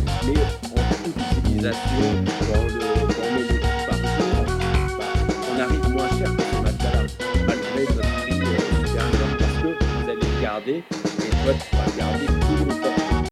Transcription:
0.07 F#1 A#4 C#5 F#5, closed hi-hat, muted conga
0.21 G1, muted overdriven electric guitar stroke, closed hi-hat
0.35 G#1 A#4 C5 F#5, kick, closed hi-hat, muted conga
0.49 muted overdriven electric guitar stroke, closed hi-hat
0.63 muted overdriven electric guitar stroke, closed hi-hat, muted conga, high conga
0.77 A#1 A#4 C5 F#5, kick, snare, closed hi-hat
0.90 snare, muted conga
1.04 muted overdriven electric guitar stroke, closed hi-hat
1.16 A#4 C5, muted fingered electric bass stroke, open hi-hat, muted conga, high conga, low conga
1.21 F#5
1.30 G#1, muted overdriven electric guitar stroke, kick, snare, closed hi-hat, low conga
1.44 G#2, muted overdriven electric guitar stroke, kick, closed hi-hat, muted conga, high conga
1.59 muted overdriven electric guitar stroke, closed hi-hat
1.71 A#4 C5 F#5, closed hi-hat, high conga
1.85 G#1 A#4 C5 F#5, closed hi-hat
1.99 G#2 A#4 C5 F#5, snare, muted conga
2.12 F#2, muted overdriven electric guitar stroke, high conga, low conga
2.26 A#4 C5 F#5, snare, muted conga
2.40 F1, muted overdriven electric guitar stroke, snare
2.54 F#1 G#4, kick, closed hi-hat, muted conga
2.68 closed hi-hat
2.80 G#4 A#4 F5, closed hi-hat, muted conga
2.96 A#1, kick, snare, closed hi-hat
3.08 A#4, muted overdriven electric guitar stroke, snare, muted conga
3.23 G#4 A#4 F#5, closed hi-hat
3.36 muted overdriven electric guitar stroke, open hi-hat, muted conga, high conga
3.49 muted overdriven electric guitar stroke, kick, snare, closed hi-hat, low conga
3.62 G#4 A#4 F#5, kick, closed hi-hat, high conga
3.79 closed hi-hat
3.90 A#1, muted overdriven electric guitar stroke, closed hi-hat, muted conga, high conga
4.04 G#4 A#4 F#5, closed hi-hat
4.18 G#4 A#4 F5, snare
4.32 G#1, kick, closed hi-hat, high conga, low conga
4.46 E1 F#4, muted overdriven electric guitar stroke, closed hi-hat, muted conga
4.60 F1 G#4 A#4 F5, closed hi-hat
4.74 F#1, kick, closed hi-hat, muted conga
4.88 closed hi-hat
5.01 G#4 A#4 F5, closed hi-hat, muted conga
5.15 G#1, kick, snare, closed hi-hat
5.29 muted overdriven electric guitar stroke, snare
5.42 G#4 A#4 F5, closed hi-hat
5.55 muted overdriven electric guitar stroke, open hi-hat, high conga
5.70 muted overdriven electric guitar stroke, kick, snare, closed hi-hat, low conga
5.83 muted overdriven electric guitar stroke, kick, closed hi-hat, muted conga, high conga
5.98 G#4 A#4 F#5, closed hi-hat
6.11 A#1, muted overdriven electric guitar stroke, closed hi-hat, high conga
6.25 muted overdriven electric guitar stroke, closed hi-hat
6.38 G#4 A#4 F5, snare, muted conga
6.52 F#1, closed hi-hat, high conga, low conga
6.66 B1, muted overdriven electric guitar stroke, kick, closed hi-hat
6.80 C2 G#4 A#4 F#5, closed hi-hat
6.93 C#2 A#4, kick, closed hi-hat, muted conga
7.08 closed hi-hat
7.20 B3 F4 A#4 B4, closed hi-hat
7.34 F2, kick, snare, closed hi-hat
7.48 muted overdriven electric guitar stroke, snare
7.62 B3 F4 B4, closed hi-hat
7.76 muted overdriven electric guitar stroke, open hi-hat, muted conga, high conga
7.86 C#5, muted overdriven electric guitar stroke, kick, snare, closed hi-hat, low conga
8.00 B3 D#5, kick, closed hi-hat, muted conga, high conga
8.05 F4 B4
8.18 closed hi-hat
8.30 F2, muted overdriven electric guitar stroke, closed hi-hat, high conga
8.41 B4
8.45 B3 F4, closed hi-hat
8.55 B3 F4 A#4, snare, muted conga
8.59 A#4
8.71 D#2, kick, closed hi-hat, high conga, low conga
8.83 B1 G#4, muted overdriven electric guitar stroke, closed hi-hat, muted conga
8.98 C2 B3 F4 A#4, closed hi-hat
9.12 C#2 B3 F4 A#4, kick, snare, crash
9.39 C#2 B3 F4 A#4, kick, snare
9.81 C#2 B3 F4 A#4, kick, snare
10.21 C#2 B3 F4 B4, kick, snare, crash
10.91 snare
11.05 snare
11.18 snare
11.31 D#2 A#4 C#5 F#5, kick, crash, muted conga
11.46 muted overdriven electric guitar stroke, closed hi-hat
11.59 muted overdriven electric guitar stroke, closed hi-hat
11.73 C#2 A#4 C#5 F#5, kick, snare, closed hi-hat
11.87 muted overdriven electric guitar stroke, muted fingered electric bass stroke, snare, muted conga
12.00 D#2 A#4 C#5 F#5, closed hi-hat
12.14 A#4, muted overdriven electric guitar stroke, open hi-hat, muted conga, high conga, low conga
12.27 D#2 G#4, muted overdriven electric guitar stroke, kick, snare, closed hi-hat, low conga
12.41 C#2 F#4 A#4 C#5 F#5, kick, closed hi-hat, high conga
12.57 closed hi-hat
12.69 D#4, muted overdriven electric guitar stroke, closed hi-hat, muted conga, high conga
12.82 A#4 C#5 F#5, closed hi-hat
12.96 A#4 C#5 G#5, muted fingered electric bass stroke, snare, muted conga
13.09 D#2 F#4, kick, closed hi-hat, high conga, low conga
13.24 muted overdriven electric guitar stroke, closed hi-hat, muted conga

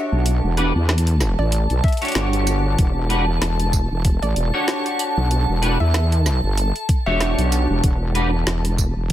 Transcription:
Already playing: D4 F#4 G4 C#5 E5 A5
0.12 B1
0.26 closed hi-hat
0.44 E1
0.57 D4 F#4 G4 B4, cross-stick, closed hi-hat
0.75 E2
0.89 snare
0.98 closed hi-hat
1.07 closed hi-hat
1.20 snare, tambourine
1.39 A1 D5
1.52 closed hi-hat
1.70 B1, closed hi-hat
1.84 E5, kick, closed hi-hat
1.88 closed hi-hat
1.92 closed hi-hat
1.97 closed hi-hat
2.02 D4 F#4 G4 C#5, closed hi-hat
2.05 closed hi-hat
2.08 closed hi-hat
2.12 snare, closed hi-hat
2.15 G1, closed hi-hat
2.33 closed hi-hat
2.47 cross-stick, closed hi-hat, tambourine
2.79 E1, kick, closed hi-hat
3.09 D4 F#4 G4 B4, closed hi-hat
3.41 E1, snare, closed hi-hat
3.60 closed hi-hat
3.73 kick, tambourine
3.91 E1
4.05 kick, closed hi-hat
4.22 A1 D5, closed hi-hat
4.36 E1, closed hi-hat
4.54 D4 F#4 G4 C#5, cross-stick
4.68 snare, closed hi-hat
4.86 closed hi-hat
4.99 closed hi-hat, tambourine
5.17 B1
5.31 closed hi-hat
5.49 E1
5.62 D4 F#4 G4 B4, cross-stick, closed hi-hat
5.80 E2 E5
5.94 E5, snare, closed hi-hat
6.12 closed hi-hat
6.26 snare, tambourine
6.44 G1
6.57 closed hi-hat
6.76 closed hi-hat
6.89 kick, closed hi-hat
7.06 E1 D4 F#4 G4 C#5 E5
7.20 E5, snare, closed hi-hat
7.38 B1, closed hi-hat
7.52 cross-stick, closed hi-hat, tambourine
7.70 E1
7.84 E1, kick, closed hi-hat
8.15 D4 F#4 G4 B4, closed hi-hat
8.47 E1, snare, closed hi-hat
8.65 closed hi-hat
8.78 kick, tambourine
8.96 E1

